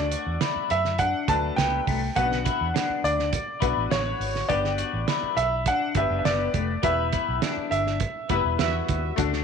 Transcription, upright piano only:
0.00 0.75 A3 medium
0.00 0.75 D4 medium
0.00 0.75 F#4 medium
0.00 0.76 A4 medium
1.28 1.98 F#3 medium
1.28 1.98 A3 medium
1.28 1.98 D4 medium
1.28 1.99 B4 medium
2.17 3.09 B3 medium
2.17 2.23 C#4 soft
2.17 3.10 F#4 medium
2.17 3.10 B4 medium
2.23 3.12 D4 medium
3.62 4.32 B3 medium
3.62 4.32 D4 medium
3.62 4.32 F#4 medium
3.62 4.32 B4 medium
4.48 5.42 B3 medium
4.48 5.42 D4 medium
4.48 5.43 G4 medium
4.48 5.43 B4 medium
5.96 6.65 B3 medium
5.96 6.66 D4 medium
5.96 6.66 G4 medium
5.96 6.66 B4 medium
6.83 7.76 B3 medium
6.83 7.76 E4 medium
6.83 7.77 G4 medium
6.83 7.77 B4 medium
8.30 9.00 G3 medium
8.30 9.00 B3 medium
8.30 9.00 E4 medium
8.30 9.00 B4 medium
9.16 9.44 A3 medium
9.16 9.44 D4 medium
9.16 9.44 F#4 medium
9.16 9.44 A4 medium

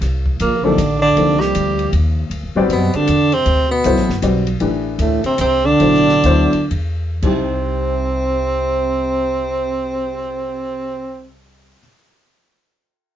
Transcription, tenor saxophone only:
0.41 0.66 A#3 medium
0.64 1.01 D4 medium
1.02 1.42 D4 medium
1.40 1.92 G4 medium
2.73 2.97 B3 medium
2.96 3.35 D4 loud
3.34 3.71 C4 loud
3.71 4.19 B3 medium
5.01 5.24 A3 medium
5.26 5.39 C4 medium
5.41 5.67 C4 medium
5.66 6.72 D4 loud
7.25 11.28 C4 medium

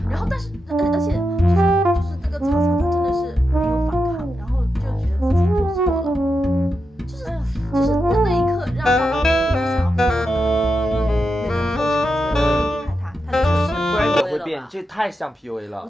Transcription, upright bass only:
0.00 0.26 F1 medium
0.27 0.53 A1 medium
0.54 0.82 E2 medium
0.83 1.10 F2 medium
1.11 1.38 A2 medium
1.39 1.66 F2 loud
1.96 2.23 E2 medium
2.24 2.51 D2 medium
2.51 2.79 F2 loud
2.79 3.07 E2 medium
3.08 3.35 D2 medium
3.36 3.63 C2 medium
3.64 3.91 A#1 medium
3.92 4.19 A1 medium
4.19 4.47 C2 medium
4.48 4.75 A#1 medium
4.75 5.03 G#1 loud
5.03 5.30 C#2 medium
5.30 5.57 F2 loud
5.58 5.74 E2 medium
5.75 muted upright bass stroke soft
5.86 6.14 D2 medium
6.15 6.42 D#2 medium
6.44 6.71 F2 loud
6.71 6.98 D2 medium
6.99 7.26 C2 loud
7.27 7.54 A#1 medium
7.55 7.82 A1 loud
7.83 8.10 G1 medium
8.11 8.38 A#1 loud
8.39 8.66 G1 medium
8.67 8.77 B1 loud
8.76 8.84 G1 medium
8.85 8.94 F1 medium
8.95 9.21 C2 medium
9.22 9.38 D2 medium
9.39 muted upright bass stroke soft
9.50 9.77 G2 medium
9.78 10.05 F2 medium
10.07 10.34 D#2 medium
10.35 10.62 C#2 medium
10.63 10.90 C2 medium
10.91 11.18 A#1 medium
11.19 11.45 G#1 medium
11.46 11.72 F1 medium
11.73 12.01 G#1 medium
12.03 12.30 C2 medium
12.31 12.58 A#1 medium
12.58 12.86 D2 medium
12.87 13.14 F#2 medium
13.15 13.42 D#2 medium
13.42 13.70 F2 medium
13.71 13.98 D2 medium
13.98 14.21 A2 medium

